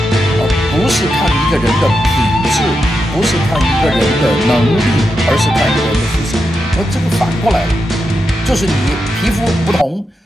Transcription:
Already playing: A4
0.10 G1 G2, snare, open hi-hat
0.16 A4
0.31 A1 A2
0.50 E2 E3, kick, open hi-hat
0.70 A1 A2
0.88 D2 D3, snare, open hi-hat
1.11 A5
1.27 A1 A2, kick, open hi-hat
1.32 C6
1.47 A1 A2
1.66 G1 G2 C6, snare, open hi-hat
1.85 A1 A2
1.90 A5
2.05 E2 E3, kick, open hi-hat
2.24 A1 A2
2.43 D2 D3, snare, open hi-hat
2.83 A1 A2, kick, open hi-hat
3.02 A1 A2
3.22 G1 G2, snare, open hi-hat
3.41 A1 A2
3.56 C6
3.61 E2 E3 A5, kick, open hi-hat
3.72 G5
3.81 A1 A2 E5
3.92 C5
3.99 D2 D3 A4, snare, open hi-hat
4.38 A1 A2, snare
4.57 A1 A2
4.77 G1 G2, snare
4.98 A1 A2, snare
5.17 E2 E3, snare
5.32 C6
5.37 A1 A2 A5
5.50 G5
5.56 D2 D3 E5, snare
5.68 C5
5.76 A4, snare
5.94 A1 A2 E3 A3, kick, crash
6.14 A2 E3, kick, ride
6.33 E2 A2 E3, snare, ride
6.54 A2 E3 A3, ride
6.72 G2 A2 E3, kick, ride
6.93 A2 E3, ride
7.11 A1 A2 E3, snare, ride
7.31 A2 E3, ride
7.50 A1 A2 E3 A3, kick, ride
7.70 A2 E3, kick, ride
7.89 A1 A2 E3, snare, ride
8.08 G1 A2 E3, ride
8.27 A1 A2 E3 A3, kick, ride
8.48 A2 E3, kick, ride
8.68 G1 G2 D3 G3, snare, ride
8.87 G1 G2 D3 G3, kick, ride
9.06 A1 A2 E3 A3, ride
9.26 A2, kick, ride
9.31 E3
9.46 E2 A2 E3, snare, ride
9.66 A2 E3 A3, ride

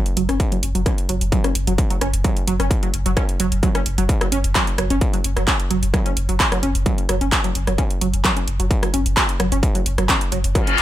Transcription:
0.06 closed hi-hat
0.17 F#1 F#3, open hi-hat
0.29 F#1 C#4, cross-stick, closed hi-hat
0.40 kick, closed hi-hat
0.52 F#3, closed hi-hat
0.63 F#1, open hi-hat
0.75 F#1 F#3, closed hi-hat
0.86 C#4, kick, cross-stick, closed hi-hat
0.98 closed hi-hat
1.09 F#1 F#3, open hi-hat
1.21 F#1, closed hi-hat
1.32 F#3, kick, closed hi-hat
1.44 C#4, cross-stick, closed hi-hat
1.55 F#1, open hi-hat
1.67 F#1 F#3, closed hi-hat
1.78 kick, closed hi-hat
1.90 F#3, closed hi-hat
2.01 F#1 C#4, cross-stick, open hi-hat
2.13 F#1, closed hi-hat
2.24 F#3, kick, closed hi-hat
2.37 closed hi-hat
2.47 F#1 F#3, open hi-hat
2.60 F#1 C#4, cross-stick, closed hi-hat
2.71 kick, closed hi-hat
2.83 F#3, closed hi-hat
2.94 F#1, open hi-hat
3.06 F#1 F#3, closed hi-hat
3.17 C#4, kick, cross-stick, closed hi-hat
3.29 closed hi-hat
3.40 F#1 F#3, open hi-hat
3.52 F#1, closed hi-hat
3.63 F#3, kick, closed hi-hat
3.75 C#4, cross-stick, closed hi-hat
3.86 F#1, open hi-hat
3.98 F#1 F#3, closed hi-hat
4.09 kick, closed hi-hat
4.21 F#3, cross-stick, closed hi-hat
4.32 F#1 C#4, open hi-hat
4.44 F#1, closed hi-hat
4.55 F#3, kick, clap, closed hi-hat
4.67 closed hi-hat
4.78 F#1 F#3, cross-stick, open hi-hat
4.90 F#1 C#4, closed hi-hat
5.01 kick, closed hi-hat
5.13 F#3, closed hi-hat
5.24 F#1, open hi-hat
5.36 F#1 F#3, cross-stick, closed hi-hat
5.47 C#4, kick, clap, closed hi-hat
5.60 closed hi-hat
5.71 F#1 F#3, open hi-hat
5.83 F#1, closed hi-hat
5.94 F#3, kick, cross-stick, closed hi-hat
6.06 C#4, closed hi-hat
6.17 F#1, open hi-hat
6.29 F#1 F#3, closed hi-hat
6.40 kick, clap, closed hi-hat
6.52 F#3, cross-stick, closed hi-hat
6.63 F#1 C#4, open hi-hat
6.75 F#1, closed hi-hat
6.86 F#3, kick, closed hi-hat
6.98 closed hi-hat
7.09 F#1 F#3, cross-stick, open hi-hat
7.21 F#1 C#4, closed hi-hat
7.32 kick, clap, closed hi-hat
7.44 F#3, closed hi-hat
7.55 F#1, open hi-hat
7.67 F#1 F#3, cross-stick, closed hi-hat
7.78 C#4, kick, closed hi-hat
7.90 closed hi-hat
8.01 F#1 F#3, open hi-hat
8.14 F#1, closed hi-hat
8.24 F#3, kick, cross-stick, clap, closed hi-hat
8.37 C#4, closed hi-hat
8.48 F#1, open hi-hat
8.60 F#1 F#3, closed hi-hat
8.71 kick, closed hi-hat
8.83 F#3, cross-stick, closed hi-hat
8.94 F#1 C#4, open hi-hat
9.06 F#1, closed hi-hat
9.17 F#3, kick, clap, closed hi-hat
9.29 closed hi-hat
9.40 F#1 F#3, cross-stick, open hi-hat
9.52 F#1 C#4, closed hi-hat
9.63 kick, closed hi-hat
9.75 F#3, closed hi-hat
9.86 F#1, open hi-hat
9.98 F#1 F#3, cross-stick, closed hi-hat
10.09 C#4, kick, clap, closed hi-hat
10.21 closed hi-hat
10.32 F#1 F#3, open hi-hat
10.44 F#1, closed hi-hat
10.55 F#3, kick, cross-stick, closed hi-hat, reverse cymbal
10.67 C#4, closed hi-hat
10.78 F#1, clap, open hi-hat

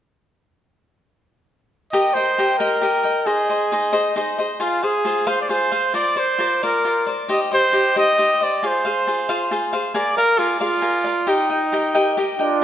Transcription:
1.92 G4 A#4 D#5 G5
2.14 A#4 C5 D#5 G5
2.38 G4 A#4 D#5 G5
2.59 G4 A#4 D#5 G5
2.81 G4 A#4 D#5 G5
3.03 A#4 D#5 G5
3.26 D#4 G#4 C5 D#5
3.50 G#4 C5 D#5
3.72 D#4 G#4 C5 D#5
3.93 D#4 G#4 C5 D#5
4.16 D#4 G#4 C5 D#5
4.38 G#4 C5 D#5
4.60 F4 G#4 C5 F5
4.83 G#4 C5 F5
5.05 F4 G#4 C5 F5
5.27 F4 G#4 C5 F5
5.41 D5
5.49 F4 G#4 C5 F5
5.71 G#4 C5 F5
5.94 F4 A#4 C5 D5
6.16 A#4 C5 D5
6.38 F4 A#4 C5 D5
6.63 F4 A#4 C5 D5
6.85 F4 A#4 C5 D5
7.07 A#4 C5 D5
7.28 D#4 G4 C5 D#5
7.51 G4 C5 D#5
7.72 D#4 G4 C5 D#5
7.96 D#4 G4 C5 D#5
8.18 D#4 G4 C5 D#5
8.41 G4 C5 D5 D#5
8.63 F4 G#4 C5 F5
8.85 G#4 C5 F5
9.07 F4 G#4 C5 F5
9.29 F4 G#4 C5 F5
9.51 F4 G#4 C5 F5
9.73 G#4 C5 F5
9.94 G#4 A#4 D5 F5
10.17 A#4 D5 F5
10.39 F4 G#4 A#4 D5 F5
10.60 F4 G#4 A#4 D5 F5
10.81 G#4 A#4 D5 F5
11.04 A#4 D5 F5
11.27 D#4 G4 A#4 D#5 G5
11.50 A#4 D#5 G5
11.72 G4 A#4 D#5 G5
11.94 G4 A#4 D#5 G5
12.17 G4 A#4 D#5 G5
12.39 D4 F4 A#4 D#5 G5

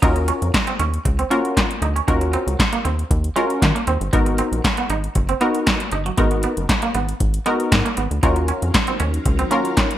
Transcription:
0.02 D#2 C#4 D#4 F4 F#4 A#4, kick, closed hi-hat
0.16 muted clean electric guitar stroke, closed hi-hat
0.28 C#4, closed hi-hat
0.42 F2, closed hi-hat
0.54 muted clean electric guitar stroke, kick, snare, clap, closed hi-hat
0.67 C4, closed hi-hat
0.80 D#2 C#4, closed hi-hat
0.94 closed hi-hat
1.05 C#2, muted clean electric guitar stroke, kick, closed hi-hat
1.19 C4, closed hi-hat
1.30 A#3 C#4 F4 F#4 A#4, closed hi-hat
1.45 closed hi-hat
1.57 muted clean electric guitar stroke, kick, snare, clap, closed hi-hat
1.71 closed hi-hat
1.82 D2 D#4, closed hi-hat
1.96 C#4, closed hi-hat
2.07 D#2 C#4 D#4 F4 F#4 A#4, kick, closed hi-hat
2.21 muted clean electric guitar stroke, closed hi-hat
2.33 C4, closed hi-hat
2.47 C#2, closed hi-hat
2.59 muted clean electric guitar stroke, kick, snare, clap, closed hi-hat
2.73 A#3, closed hi-hat
2.85 D#2 C4, closed hi-hat
2.99 closed hi-hat
3.11 D#2, kick, closed hi-hat
3.24 closed hi-hat
3.36 G#3 C#4 F4 F#4 A#4, closed hi-hat
3.50 closed hi-hat
3.62 D#3, muted clean electric guitar stroke, kick, snare, clap, closed hi-hat
3.75 A#3, closed hi-hat
3.87 D#2 C4, closed hi-hat
4.01 G1, closed hi-hat
4.13 G#1 G#3 B3 D#4 F#4 A#4, kick, closed hi-hat
4.26 muted clean electric guitar stroke, closed hi-hat
4.38 C4, closed hi-hat
4.52 A#1, closed hi-hat
4.64 muted clean electric guitar stroke, kick, snare, clap, closed hi-hat
4.77 B3, closed hi-hat
4.90 G#1 D#4, closed hi-hat
5.04 closed hi-hat
5.15 F#1, muted clean electric guitar stroke, kick, closed hi-hat
5.29 C4, closed hi-hat
5.41 B3 D#4 F#4 A#4, closed hi-hat
5.55 closed hi-hat
5.67 muted clean electric guitar stroke, kick, snare, clap, closed hi-hat
5.80 closed hi-hat
5.92 G1 D#4, closed hi-hat
6.06 F#3, closed hi-hat
6.17 G#1 G#3 B3 D#4 F#4 A#4, kick, closed hi-hat
6.31 muted clean electric guitar stroke, closed hi-hat
6.43 B3, closed hi-hat
6.57 F#1, closed hi-hat
6.69 muted clean electric guitar stroke, kick, snare, clap, closed hi-hat
6.82 A#3, closed hi-hat
6.95 G#1 B3, closed hi-hat
7.09 closed hi-hat
7.20 G#1, kick, closed hi-hat
7.34 closed hi-hat
7.46 G#3 B3 D#4 F#4 A#4, closed hi-hat
7.60 closed hi-hat
7.72 G#2, muted clean electric guitar stroke, kick, snare, clap, closed hi-hat
7.85 A#3, closed hi-hat
7.97 G#1 B3, closed hi-hat
8.11 D2, closed hi-hat
8.23 D#2 D#3 F#3 C#4 D#4 F4 F#4 A#4 F5, kick, closed hi-hat
8.36 muted clean electric guitar stroke, closed hi-hat
8.48 C#4, closed hi-hat
8.62 F2, closed hi-hat
8.74 muted clean electric guitar stroke, kick, snare, clap, closed hi-hat
8.87 C4, closed hi-hat
9.00 D#2 C#4, closed hi-hat
9.14 closed hi-hat
9.25 C#2, muted clean electric guitar stroke, kick, closed hi-hat
9.39 C4, closed hi-hat
9.51 A#3 C#4 F4 F#4 A#4, closed hi-hat
9.65 closed hi-hat
9.77 muted clean electric guitar stroke, kick, snare, clap, closed hi-hat
9.91 closed hi-hat

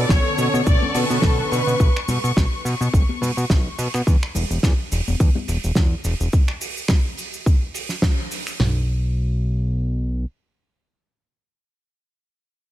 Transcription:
Already playing: D3 B3 C#4 A4 C#6
0.09 B1 C#5, finger snap, kick, snare, cabasa
0.38 B2, open hi-hat, cabasa
0.54 B2, muted conga, high conga, cabasa
0.66 B1 D5, kick, cabasa
0.82 high conga, low conga
0.94 B2 D3 B3 C#4 A4 B4, open hi-hat, muted conga, high conga, cabasa
1.10 B2, cabasa
1.22 B1, kick, snare, cabasa
1.51 B2 B4, open hi-hat, cabasa
1.67 B2, cabasa
1.80 B1, kick, cabasa
1.97 finger snap
2.08 B2, open hi-hat, muted conga, low conga, cabasa
2.24 B2, cabasa
2.37 B1, finger snap, kick, snare, cabasa
2.65 B2, open hi-hat, cabasa
2.81 B2, muted conga, high conga, cabasa
2.93 B1, kick, cabasa
3.09 high conga
3.21 B2, open hi-hat, high conga, low conga, cabasa
3.37 B2, cabasa
3.50 B1, kick, snare, cabasa
3.78 B2, open hi-hat, cabasa
3.94 B2, finger snap, cabasa
4.07 E2, kick, cabasa
4.23 finger snap
4.35 E1, open hi-hat, muted conga, low conga, cabasa
4.51 E1, cabasa
4.63 E2, finger snap, kick, snare, cabasa
4.92 E1, open hi-hat, cabasa
5.08 E1, muted conga, high conga, cabasa
5.20 E2, kick, cabasa
5.35 high conga, low conga
5.48 E1, open hi-hat, muted conga, high conga, cabasa
5.64 E1, cabasa
5.75 E2, kick, snare, cabasa
6.04 E1, open hi-hat, cabasa
6.20 E1, cabasa
6.33 kick, cabasa
6.48 finger snap
6.61 open hi-hat, cabasa
6.77 cabasa
6.88 finger snap, kick, snare, cabasa
7.17 open hi-hat, cabasa
7.34 cabasa
7.46 kick, cabasa
7.74 open hi-hat, cabasa
7.89 snare, cabasa
8.02 kick, snare, cabasa
8.31 open hi-hat, cabasa
8.47 finger snap, cabasa
8.60 B1, snare, floor tom

